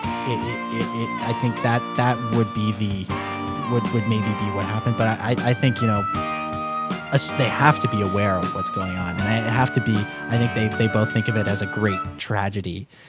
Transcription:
0.03 0.37 A#1 medium
0.03 1.16 A#2 medium
0.03 1.17 F3 medium
0.03 1.20 A#3 medium
0.03 1.19 D4 medium
0.03 0.41 A#4 medium
0.03 kick loud
0.03 ride medium
0.08 1.17 F4 medium
0.41 1.23 C5 medium
0.41 kick medium
0.41 ride medium
0.80 1.14 A#1 medium
0.80 snare loud
0.80 ride medium
1.18 1.69 D2 medium
1.18 3.08 A#2 medium
1.18 3.08 F3 medium
1.18 3.10 A#3 medium
1.18 3.07 D4 medium
1.18 3.07 F4 medium
1.18 ride medium
1.23 1.60 A#4 medium
1.56 2.67 D5 medium
1.56 ride medium
1.76 1.93 A#2 medium
1.95 ride medium
2.14 2.97 A#2 medium
2.32 snare loud
2.32 ride medium
2.72 snare soft
2.72 ride medium
2.90 kick medium
3.08 3.43 G1 medium
3.08 4.21 G2 medium
3.08 4.21 D3 medium
3.08 4.24 G3 medium
3.08 4.23 A#3 loud
3.08 4.22 D4 medium
3.08 4.22 G4 loud
3.08 3.68 D5 medium
3.08 kick loud
3.08 ride medium
3.29 snare soft
3.47 kick medium
3.47 ride medium
3.68 3.86 C5 medium
3.85 4.19 G1 medium
3.85 4.64 C5 medium
3.85 snare medium
3.85 ride medium
4.22 4.73 A#1 medium
4.22 6.13 G2 medium
4.22 6.13 D3 medium
4.22 6.12 G3 medium
4.22 6.12 A#3 medium
4.22 6.12 D4 medium
4.22 6.11 G4 medium
4.22 ride medium
4.61 5.02 D5 loud
4.61 ride medium
4.81 4.97 G2 medium
5.00 5.11 F#5 medium
5.00 ride medium
5.19 6.02 G2 medium
5.37 5.78 G5 medium
5.37 snare medium
5.37 ride medium
5.77 6.15 E5 medium
5.77 ride medium
5.95 kick medium
6.13 6.48 D#2 medium
6.13 7.26 D#3 medium
6.13 7.26 A#3 medium
6.13 7.27 D#4 medium
6.13 7.28 G4 medium
6.13 6.92 D#5 medium
6.13 kick loud
6.13 ride medium
6.52 kick medium
6.52 ride medium
6.90 7.24 D#2 medium
6.90 7.68 F5 medium
6.90 snare loud
6.90 ride medium
7.28 7.78 G2 medium
7.28 9.17 D#3 medium
7.28 9.18 A#3 medium
7.28 9.18 D#4 medium
7.28 9.17 G4 medium
7.28 ride medium
7.67 8.82 D#5 medium
7.67 ride medium
7.86 8.03 D#3 medium
8.05 ride medium
8.24 8.41 D#3 medium
8.43 8.60 A1 medium
8.43 snare loud
8.43 ride medium
8.62 8.79 A#1 medium
8.80 8.98 C2 medium
8.80 9.21 F5 medium
8.80 ride medium
9.00 9.17 D2 medium
9.00 kick medium
9.18 9.52 D2 medium
9.18 10.31 D3 medium
9.18 10.32 A3 medium
9.18 10.33 D4 medium
9.18 9.97 F#5 medium
9.18 kick loud
9.18 ride medium
9.22 10.31 F#4 medium
9.57 kick medium
9.57 ride medium
9.95 10.29 D2 medium
9.95 10.74 G5 medium
9.95 snare loud
9.95 ride medium
10.32 10.83 F#2 medium
10.32 12.19 D3 medium
10.32 12.19 A3 medium
10.32 12.19 D4 medium
10.32 12.19 F#4 medium
10.32 ride medium
10.71 11.91 F#5 medium
10.71 ride medium
10.90 11.07 D3 medium
11.10 ride medium
11.29 12.12 D3 medium
11.47 snare loud
11.47 ride medium
11.86 11.98 E5 medium
11.86 ride medium
12.05 kick medium

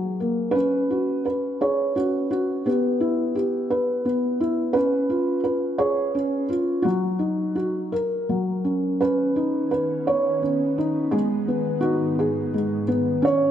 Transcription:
0.00 0.55 F#3 medium
0.00 0.54 G#4 medium
0.20 0.55 A#3 medium
0.51 1.95 C#4 medium
0.51 1.24 B4 medium
0.91 1.94 F#4 medium
1.25 2.66 B4 medium
1.61 1.94 G#4 medium
1.61 2.67 C#5 medium
1.96 2.67 C#4 medium
1.96 2.29 F#4 medium
2.31 2.64 F#4 medium
2.66 4.04 B3 medium
2.66 3.34 G4 medium
3.00 4.39 E4 medium
3.35 4.75 G4 medium
3.70 4.72 B4 medium
4.05 4.75 B3 medium
4.40 4.75 E4 medium
4.73 6.13 C#4 medium
4.73 5.39 B4 medium
5.10 6.48 F4 medium
5.44 6.85 B4 medium
5.78 6.45 G#4 medium
5.78 6.84 C#5 medium
6.15 6.85 C#4 medium
6.50 6.85 F4 medium
6.82 7.92 F#3 medium
6.82 7.54 F#4 medium
7.19 7.92 D#4 medium
7.55 7.92 F#4 medium
7.92 9.01 A#4 medium
8.29 9.01 F#3 medium
8.64 9.00 C#4 medium
9.01 13.19 D#3 medium
9.01 13.20 B3 medium
9.01 11.11 C#4 medium
9.01 10.41 C#4 medium
9.01 9.70 B4 medium
9.36 10.76 D#4 medium
9.71 11.12 B4 medium
10.07 11.13 C#5 medium
10.42 11.13 C#4 medium
10.78 11.13 D#4 medium
11.11 13.21 G#2 medium
11.11 12.52 G#3 medium
11.11 11.78 G#4 medium
11.48 12.86 B3 medium
11.81 13.24 D#4 medium
11.81 12.83 F#4 medium
12.19 13.24 G#4 medium
12.54 13.24 G#3 medium
12.88 13.23 B3 medium
13.22 13.51 C#3 medium
13.22 13.51 G#3 medium
13.22 13.51 C#4 medium
13.22 13.51 E4 medium
13.22 13.51 C#5 medium

